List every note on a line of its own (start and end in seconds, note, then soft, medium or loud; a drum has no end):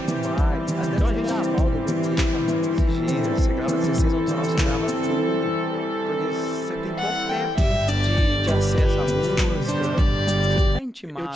0.00 0.19 G1 medium
0.00 0.08 E3 medium
0.00 7.54 E3 medium
0.00 7.54 G3 medium
0.00 1.28 C4 medium
0.00 7.54 C4 medium
0.00 0.38 E4 medium
0.00 2.74 G4 medium
0.08 0.37 E3 medium
0.08 mid tom medium
0.08 shaker medium
0.23 shaker soft
0.38 2.44 G1 loud
0.38 0.66 E4 medium
0.38 kick medium
0.38 shaker soft
0.68 0.97 E3 medium
0.68 shaker medium
0.83 mid tom medium
0.83 shaker soft
0.98 1.27 E3 medium
0.98 kick medium
0.98 shaker soft
1.28 1.45 C4 medium
1.28 shaker medium
1.43 shaker soft
1.58 kick loud
1.58 mid tom medium
1.58 shaker soft
1.88 2.17 E3 medium
1.88 shaker medium
2.03 shaker soft
2.18 2.46 E4 medium
2.18 kick medium
2.18 clap medium
2.18 shaker soft
2.33 mid tom medium
2.48 2.74 A1 medium
2.48 2.77 E3 medium
2.48 shaker medium
2.63 shaker soft
2.78 4.99 G1 loud
2.78 3.07 E3 medium
2.78 7.54 A4 medium
2.78 kick loud
2.78 shaker soft
3.08 3.25 C4 medium
3.08 mid tom medium
3.08 shaker medium
3.24 shaker soft
3.38 kick loud
3.38 shaker soft
3.68 3.96 E3 loud
3.68 shaker medium
3.84 mid tom medium
3.84 shaker soft
3.98 4.27 E4 medium
3.98 kick medium
3.98 shaker soft
4.28 4.56 E3 medium
4.28 shaker medium
4.44 shaker soft
4.58 4.87 E3 medium
4.58 kick medium
4.58 clap medium
4.58 mid tom medium
4.58 shaker soft
4.88 5.05 C4 medium
4.88 shaker medium
5.03 shaker soft
6.99 7.31 F#5 loud
7.29 7.58 G5 medium
7.58 9.79 G1 loud
7.58 10.79 B2 medium
7.58 10.79 D3 medium
7.58 10.79 G3 medium
7.58 7.87 G3 medium
7.58 10.79 G4 medium
7.58 7.90 E5 medium
7.58 kick loud
7.58 mid tom medium
7.58 crash loud
7.58 shaker soft
7.88 8.05 D4 medium
7.88 8.50 D5 loud
7.88 shaker medium
8.03 shaker soft
8.18 kick loud
8.18 shaker soft
8.48 8.77 G3 loud
8.48 9.67 B4 loud
8.48 shaker medium
8.63 shaker soft
8.78 9.07 G4 medium
8.78 kick loud
8.78 shaker soft
9.08 9.36 G3 medium
9.08 shaker medium
9.23 shaker soft
9.38 9.66 G3 medium
9.38 kick loud
9.38 clap medium
9.38 shaker soft
9.53 mid tom medium
9.68 9.85 D4 medium
9.68 10.00 C5 medium
9.68 shaker medium
9.83 shaker soft
9.98 10.79 G1 loud
9.98 10.79 D5 loud
9.98 kick loud
9.98 mid tom medium
9.98 shaker soft
10.27 10.56 G3 loud
10.27 shaker medium
10.43 shaker soft
10.58 10.79 G4 medium
10.58 kick loud
10.58 shaker soft